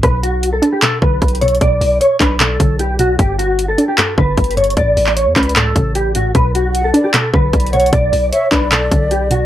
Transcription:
<<
  \new Staff \with { instrumentName = "Flute" } { \time 4/4 \key b \minor \tempo 4 = 152 r1 | r1 | r1 | r1 |
r4 fis''8 d''8 r4. fis''8 | r4 e''8 d''2~ d''8 | }
  \new Staff \with { instrumentName = "Clean electric guitar" } { \time 4/4 \key b \minor b'8 fis'8. a'8 g'16 a'8 b'4 cis''8 | d''4 cis''8 b'8 a'4 g'8 fis'8 | g'8 fis'8. a'8 g'16 a'8 b'4 cis''8 | d''4 cis''8 b'8 a'4 g'8 fis'8 |
b'8 fis'8. a'8 g'16 a'8 b'4 cis''8 | d''4 cis''8 b'8 a'4 g'8 fis'8 | }
  \new Staff \with { instrumentName = "Synth pluck" } { \clef bass \time 4/4 \key b \minor b,4. d'8 b,8 d4 b,8 | b,4. d'8 b,8 d4 b,8 | g,4. d'8 g,8 d4 g,8 | a,4. cis'8 a,8 cis4 a,8 |
b,4. d'8 b,8 d4 b,8 | b,4. d'8 b,8 d4 b,8 | }
  \new Staff \with { instrumentName = "808-style bass" } { \clef bass \time 4/4 \key b \minor b,,4. r4 b,,8 b,,4 | b,,8 b,,8 r8 b,,4 b,,4. | g,,4. r4 g,,8 g,,4 | a,,8 a,,8. e,16 cis,4 a,,4. |
b,,4. r4 b,,8 b,,4 | b,,8 b,,8 r8 b,,4 b,,4. | }
  \new DrumStaff \with { instrumentName = "Drums" } \drummode { \time 4/4 <hh bd>8 hh8 hh8 hh8 <hc hh>8 bd8 \tuplet 3/2 { <hh bd>16 hh16 hh16 hh16 hh16 hh16 } | <hh bd>8 hho8 hh8 <hc hh bd>8 <hc hh>8 <hh bd>8 hh8 hh8 | <hh bd>8 hh8 hh8 hh8 <hc hh>8 bd8 \tuplet 3/2 { <hh bd>16 hh16 hh16 hh16 hh16 hh16 } | <hh bd>8 hho16 hc16 \tuplet 3/2 { hh16 r16 r16 <hc hh bd>16 hh16 hh16 } <hc hh>8 <hh bd>8 hh8 hh8 |
<hh bd>8 hh8 hh8 hh8 <hc hh>8 bd8 \tuplet 3/2 { <hh bd>16 hh16 hh16 hh16 hh16 hh16 } | <hh bd>8 hho8 hh8 <hc hh bd>8 <hc hh>8 <hh bd>8 hh8 hh8 | }
>>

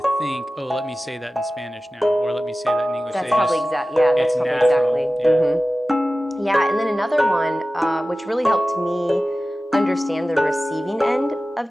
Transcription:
\new Staff \with { instrumentName = "Music box" } { \time 3/4 \key cis \minor \tempo 4 = 94 << { cis'''2 r4 | \key gis \minor <dis'' b''>4 <gis'' dis'''>4 <e'' cis'''>4 | <dis'' b''>4 <b' gis''>2 | <gis'' e'''>4 <cis''' gis'''>4 <ais'' fis'''>4 |
<gis'' e'''>4 <e'' cis'''>2 | \key cis \minor <gis'' e'''>4 <a'' fis'''>4 <gis'' e'''>4 | } \\ { cis''4 <e'' gis''>4 <e'' gis''>4 | gis'4 dis''4 <dis'' gis''>4 | b'4 dis''4 <b' dis''>4 | cis'4 <gis' cis''>4 <gis' cis''>4 |
e'4 <gis' cis''>4 <gis' cis''>4 | cis'4 <gis' cis''>4 <gis' cis''>4 | } >> }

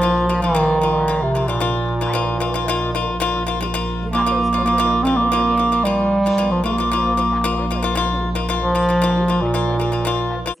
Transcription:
<<
  \new Staff \with { instrumentName = "Pipa" } { \time 4/4 \tempo 4 = 114 <bes f'>8 <bes f'>16 <bes f'>16 <bes f'>8 <bes f'>8 <bes f'>8 <bes f'>16 <bes f'>16 <bes f'>8 r16 <bes f'>16 | <bes f'>8 <bes f'>16 <bes f'>16 <bes f'>8 <bes f'>8 <bes f'>8 <bes f'>16 <bes f'>16 <bes f'>8 r16 <bes f'>16 | <bes f'>8 <bes f'>16 <bes f'>16 <bes f'>8 <bes f'>8 <bes f'>8 <bes f'>16 <bes f'>16 <bes f'>8 r16 <bes f'>16 | <bes f'>8 <bes f'>16 <bes f'>16 <bes f'>8 <bes f'>8 <bes f'>8 <bes f'>16 <bes f'>16 <bes f'>8 r16 <bes f'>16 |
<bes f'>8 <bes f'>16 <bes f'>16 <bes f'>8 <bes f'>8 <bes f'>8 <bes f'>16 <bes f'>16 <bes f'>8 r16 <bes f'>16 | }
  \new Staff \with { instrumentName = "Bass clarinet" } { \clef bass \time 4/4 f8. ees4. c8 bes,4~ bes,16~ | bes,2 r4. r16 bes16~ | bes8. bes8. c'16 bes4~ bes16 g4~ | g16 f16 bes2~ bes8. r8. |
r16 f4. bes,2 r16 | }
  \new Staff \with { instrumentName = "Double bass" } { \clef bass \time 4/4 bes,,1 | bes,,1~ | bes,,1 | bes,,1~ |
bes,,1 | }
>>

